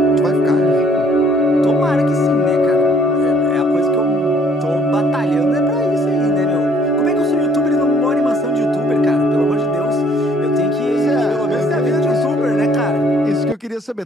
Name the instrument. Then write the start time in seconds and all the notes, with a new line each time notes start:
ambient pad
Already playing: D3 D4 F#4 G#4 C#5 E5
5.41 G#4
10.85 D3
11.31 C#5